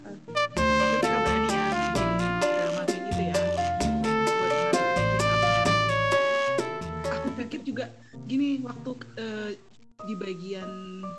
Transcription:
0.35 0.45 D5 medium
0.56 1.22 D2 medium
0.56 1.00 C5 loud
0.56 high bongo medium
0.56 long guiro medium
0.56 maracas medium
0.80 1.02 D5 medium
1.03 1.25 F4 medium
1.03 1.51 A4 medium
1.03 high bongo medium
1.03 short guiro medium
1.03 maracas medium
1.26 1.92 D2 medium
1.26 1.71 D5 medium
1.26 short guiro medium
1.26 maracas soft
1.49 1.73 G4 medium
1.49 high bongo medium
1.49 long guiro medium
1.49 maracas medium
1.72 1.94 F4 medium
1.72 1.95 F4 medium
1.95 2.36 A#1 medium
1.95 2.21 E4 medium
1.95 2.40 D5 medium
1.95 high bongo medium
1.95 low bongo medium
1.95 short guiro medium
1.95 maracas medium
2.19 2.65 F4 medium
2.19 short guiro medium
2.19 maracas soft
2.42 2.87 D4 medium
2.42 high bongo medium
2.42 long guiro medium
2.42 maracas medium
2.65 high bongo soft
2.88 3.33 F4 medium
2.88 high bongo medium
2.88 short guiro medium
2.88 maracas medium
3.11 3.77 F2 medium
3.11 high bongo soft
3.11 short guiro medium
3.11 maracas soft
3.34 3.57 D4 medium
3.34 high bongo medium
3.34 long guiro medium
3.34 maracas medium
3.57 4.02 F4 medium
3.80 4.21 D2 medium
3.80 high bongo medium
3.80 low bongo medium
3.80 short guiro medium
3.80 maracas medium
4.04 4.49 A4 medium
4.04 4.70 A4 medium
4.04 high bongo soft
4.04 short guiro medium
4.04 maracas soft
4.27 high bongo medium
4.27 long guiro medium
4.27 maracas medium
4.50 4.73 D5 medium
4.73 4.96 F4 medium
4.73 5.21 C5 medium
4.73 high bongo medium
4.73 short guiro medium
4.73 maracas medium
4.96 5.62 A1 medium
4.96 5.41 D5 medium
4.96 short guiro medium
4.96 maracas soft
5.19 5.65 D5 loud
5.19 high bongo medium
5.19 long guiro medium
5.19 maracas medium
5.42 5.65 F4 medium
5.65 6.06 A1 medium
5.65 6.11 D5 medium
5.65 5.91 D5 loud
5.65 high bongo medium
5.65 low bongo medium
5.65 short guiro medium
5.65 maracas medium
5.88 6.61 C#5 loud
5.88 short guiro medium
5.88 maracas soft
6.11 6.57 C#4 medium
6.11 high bongo medium
6.11 long guiro medium
6.11 maracas medium
6.35 high bongo soft
6.58 7.03 E4 medium
6.58 6.82 A4 medium
6.58 high bongo medium
6.58 short guiro medium
6.58 maracas medium
6.81 7.47 E2 medium
6.81 7.71 A4 medium
6.81 high bongo soft
6.81 short guiro medium
6.81 maracas soft
7.04 7.27 C#4 medium
7.04 high bongo medium
7.04 long guiro medium
7.04 maracas medium
7.27 7.73 E4 medium
7.27 high bongo loud
7.51 7.92 A1 medium
7.51 high bongo medium
7.51 short guiro medium
7.51 maracas medium
7.74 7.97 A4 medium
7.74 low bongo medium
7.74 short guiro medium
7.74 maracas soft

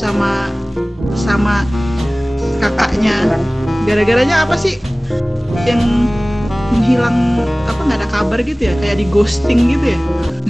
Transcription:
0.00 0.99 A#1 medium
0.00 1.00 A#2 soft
0.00 0.75 C3 medium
0.00 1.02 G3 soft
0.00 0.99 A#3 soft
0.00 1.05 D4 soft
0.00 1.06 F4 soft
0.07 brush sweep soft
0.07 snare soft
0.07 hi-hat pedal soft
0.98 4.81 E3 soft
0.98 4.83 A#3 soft
1.02 2.89 C2 medium
1.02 3.57 C4 soft
1.02 4.85 C#4 soft
1.02 brush sweep soft
1.08 1.67 A#2 medium
1.08 3.60 G4 medium
1.72 2.06 A#2 medium
1.98 brush sweep soft
1.98 snare soft
1.98 hi-hat pedal soft
2.04 2.72 C#3 medium
2.62 snare soft
2.70 3.62 C3 medium
2.92 4.79 G1 medium
2.92 brush sweep soft
3.58 4.84 C4 soft
3.58 4.84 E4 soft
3.58 4.85 G4 soft
3.67 3.91 E3 medium
3.89 brush sweep soft
3.89 snare soft
3.89 hi-hat pedal soft
3.99 4.70 G3 medium
4.83 5.74 F1 medium
4.83 brush sweep soft
4.83 snare soft
5.48 8.63 D#3 soft
5.48 8.64 F3 soft
5.48 6.40 A#3 soft
5.48 6.41 C4 soft
5.52 5.87 F3 medium
5.52 8.65 G4 medium
5.78 6.69 F#1 medium
5.78 brush sweep soft
5.78 snare soft
5.78 hi-hat pedal medium
5.86 6.47 G#3 medium
6.41 8.63 A#3 soft
6.41 8.64 C4 soft
6.41 8.64 D4 soft
6.41 8.65 A#4 soft
6.50 6.82 G3 medium
6.73 8.59 C2 medium
6.73 brush sweep soft
6.73 snare soft
6.80 7.42 F3 medium
7.46 8.33 D#3 medium
7.69 brush sweep soft
7.69 snare soft
7.69 hi-hat pedal soft
8.62 10.20 C#2 medium
8.62 10.30 C#3 soft
8.62 10.30 G#3 soft
8.62 10.30 B3 soft
8.62 10.30 C#4 soft
8.62 brush sweep soft
8.67 9.26 C#3 medium
8.67 10.30 D#4 soft
9.31 9.62 C#3 medium
9.58 10.25 E3 medium
9.58 brush sweep soft
9.58 snare soft
9.58 hi-hat pedal medium
10.22 10.30 E2 medium
10.22 snare soft
10.26 10.30 D#3 medium

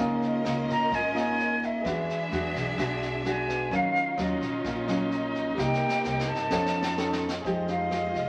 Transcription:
0.00 0.20 C#2 medium
0.00 0.89 C#3 medium
0.00 0.40 A#3 medium
0.00 1.83 C#4 medium
0.00 0.40 D#4 medium
0.00 0.41 F4 medium
0.00 1.83 F4 medium
0.00 1.78 G#4 medium
0.00 1.80 A#4 soft
0.00 1.83 A#4 medium
0.00 1.81 D#5 soft
0.00 1.83 D#5 medium
0.00 1.82 F5 medium
0.22 snare soft
0.45 0.66 C#2 medium
0.45 0.91 A#3 medium
0.45 0.91 D#4 medium
0.45 0.91 F4 medium
0.45 cross-stick medium
0.45 snare soft
0.68 0.90 G#1 medium
0.68 0.96 A#5 loud
0.68 kick soft
0.68 snare soft
0.92 1.81 G#1 medium
0.92 1.83 G#3 medium
0.92 1.16 G#5 medium
0.92 kick medium
0.92 snare soft
1.14 1.81 A#3 medium
1.14 1.81 D#4 medium
1.14 1.81 F4 medium
1.14 cross-stick medium
1.14 snare soft
1.19 1.66 G#5 medium
1.39 snare soft
1.62 2.56 E5 medium
1.62 kick soft
1.62 snare soft
1.81 3.70 D4 medium
1.81 3.43 G#4 soft
1.81 3.70 G#4 medium
1.81 3.44 B4 soft
1.81 3.45 D5 soft
1.81 3.70 E5 medium
1.85 2.07 E2 loud
1.85 2.76 E3 medium
1.85 2.28 G#3 medium
1.85 2.28 D4 medium
1.85 2.28 F#4 medium
1.85 3.46 F#5 soft
1.85 kick medium
1.85 cross-stick medium
1.85 snare soft
2.09 snare soft
2.32 2.53 E2 loud
2.32 2.74 G#3 medium
2.32 2.75 D4 medium
2.32 2.75 F#4 medium
2.32 snare soft
2.55 2.76 B1 medium
2.55 kick soft
2.55 snare soft
2.78 3.68 B1 medium
2.78 3.69 B2 medium
2.78 3.21 G#3 medium
2.78 3.21 D4 medium
2.78 3.21 F#4 medium
2.78 kick medium
2.78 cross-stick medium
2.78 snare soft
3.02 snare soft
3.25 3.70 G#3 medium
3.25 3.70 D4 medium
3.25 3.71 F#4 medium
3.25 3.77 G#5 medium
3.25 cross-stick medium
3.25 snare soft
3.47 3.71 G#4 soft
3.47 3.72 B4 soft
3.47 3.72 D5 soft
3.47 3.72 F#5 soft
3.47 kick soft
3.47 snare soft
3.70 3.93 D#2 loud
3.70 4.63 D#3 medium
3.70 4.15 F#3 medium
3.70 4.15 C#4 medium
3.70 5.57 C#4 medium
3.70 7.42 D#4 medium
3.70 4.15 F4 medium
3.70 5.58 F4 medium
3.70 5.54 A#4 soft
3.70 5.55 C#5 soft
3.70 kick medium
3.70 snare soft
3.74 5.56 F5 soft
3.74 4.23 F5 medium
3.95 snare soft
4.17 4.40 D#2 medium
4.17 4.85 F#3 medium
4.17 4.85 C#4 medium
4.17 4.85 F4 medium
4.17 4.66 D#5 medium
4.17 cross-stick medium
4.17 snare soft
4.41 4.63 A#1 medium
4.41 kick soft
4.41 snare soft
4.64 5.54 A#1 medium
4.64 5.56 A#2 medium
4.64 5.61 D#5 medium
4.64 kick medium
4.64 snare soft
4.88 5.55 F#3 medium
4.88 5.55 C#4 medium
4.88 5.55 F4 medium
4.88 cross-stick medium
4.88 snare soft
5.11 snare soft
5.34 kick soft
5.34 snare soft
5.55 5.80 C2 medium
5.55 6.49 C3 medium
5.55 6.21 A#3 medium
5.55 6.51 C4 medium
5.55 6.21 D#4 medium
5.55 6.48 G4 soft
5.55 6.51 G4 medium
5.55 6.49 A#4 soft
5.55 kick medium
5.55 snare soft
5.59 6.21 G4 medium
5.59 6.51 A#4 medium
5.59 6.50 D5 soft
5.59 6.51 D#5 soft
5.59 6.29 G5 medium
5.74 snare soft
5.89 snare soft
6.04 6.27 C2 loud
6.04 snare soft
6.19 snare medium
6.28 6.50 G2 medium
6.28 7.22 A5 loud
6.35 snare soft
6.48 7.41 F2 medium
6.48 7.43 F3 medium
6.48 7.44 C#4 medium
6.48 6.94 C#4 medium
6.48 6.95 D#4 soft
6.48 7.44 F4 medium
6.48 7.41 A4 soft
6.48 7.44 A4 medium
6.48 7.42 C5 soft
6.48 kick medium
6.48 snare medium
6.52 6.95 A4 medium
6.52 7.44 C#5 soft
6.52 7.43 D#5 medium
6.66 snare medium
6.82 snare medium
6.97 7.29 C#4 medium
6.97 7.29 D#4 medium
6.97 7.30 A4 medium
6.97 snare medium
7.13 snare medium
7.28 snare medium
7.41 8.11 F2 medium
7.41 8.28 G#4 medium
7.41 8.28 C5 soft
7.41 kick medium
7.41 snare soft
7.45 8.28 F3 medium
7.45 8.28 G#3 medium
7.45 7.65 G#3 medium
7.45 7.65 D#4 medium
7.45 8.28 F4 medium
7.45 7.65 G4 medium
7.45 8.28 D#5 soft
7.45 8.28 D#5 medium
7.45 8.28 G5 medium
7.68 7.88 G#3 medium
7.68 7.88 D#4 medium
7.68 7.88 G4 medium
7.68 8.28 F5 medium
7.68 snare soft
7.91 8.22 G#3 medium
7.91 8.22 D#4 medium
7.91 8.22 G4 medium
7.91 cross-stick medium
7.91 snare soft
8.15 8.28 C2 medium
8.15 kick soft
8.15 snare soft

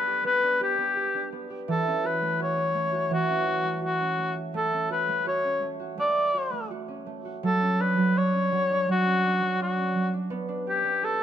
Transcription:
0.00 0.24 B3 medium
0.00 0.42 D4 medium
0.00 0.26 B4 medium
0.07 0.60 G4 medium
0.24 0.78 B3 medium
0.24 0.59 B4 loud
0.43 1.14 D4 medium
0.61 0.96 G4 medium
0.61 1.30 G4 medium
0.78 1.32 B3 medium
0.96 1.50 G4 medium
1.14 1.93 D4 medium
1.32 4.43 B3 medium
1.50 2.10 G4 medium
1.68 3.09 E3 medium
1.68 2.08 A4 medium
1.87 2.57 C#4 medium
2.04 2.40 F#4 soft
2.04 2.41 B4 medium
2.22 2.74 A3 medium
2.40 2.92 F#4 medium
2.40 3.09 C#5 medium
2.57 3.28 C#4 soft
2.75 3.64 A3 medium
2.92 3.46 F#4 medium
3.11 4.60 E3 medium
3.11 3.80 F#4 medium
3.29 4.00 C#4 medium
3.46 3.81 F#4 medium
3.65 4.18 A3 soft
3.82 4.36 F#4 medium
3.82 4.35 F#4 medium
4.01 4.72 C#4 medium
4.19 4.54 A3 soft
4.36 4.90 F#4 medium
4.54 5.08 A3 medium
4.54 4.89 A4 medium
4.73 5.44 C#4 medium
4.90 5.26 F#4 medium
4.90 5.25 B4 medium
5.09 5.62 A3 medium
5.26 5.79 F#4 medium
5.26 5.69 C#5 loud
5.44 6.88 C#4 medium
5.62 5.97 A3 medium
5.80 6.34 F#4 medium
5.98 6.52 A3 medium
5.98 6.68 D5 loud
6.34 6.70 F#4 medium
6.53 7.06 A3 soft
6.71 7.25 F#4 medium
6.88 7.61 C#4 medium
7.06 10.39 A3 medium
7.25 9.69 F#4 medium
7.43 7.96 F#3 medium
7.43 7.83 A4 medium
7.61 8.33 C#4 medium
7.79 8.15 D4 medium
7.79 8.19 B4 medium
7.97 8.51 F#3 soft
8.16 8.70 D4 medium
8.16 8.89 C#5 loud
8.33 9.06 C#4 medium
8.52 8.87 F#3 medium
8.70 9.23 D4 medium
8.88 9.41 F#3 medium
8.88 9.58 F#4 medium
9.06 9.77 C#4 medium
9.24 9.60 D4 medium
9.42 9.94 F#3 medium
9.60 10.13 D4 medium
9.60 10.11 F#4 medium
9.78 10.55 C#4 medium
9.95 10.37 F#3 medium
10.13 10.48 D4 medium
10.30 10.84 B3 medium
10.49 11.20 D4 medium
10.67 11.02 G4 medium
10.67 11.05 G4 medium
10.84 11.23 B3 medium
11.02 11.23 G4 medium
11.02 11.23 A4 medium

